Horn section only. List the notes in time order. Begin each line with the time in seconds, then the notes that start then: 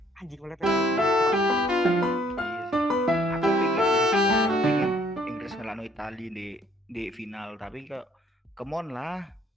0.63 C4 E4
0.99 F#4 A4
1.33 E4 G4
1.68 D4 F4
3.42 C4 E4
3.77 F#4 A4
4.12 E4 G4
4.47 D4 F#4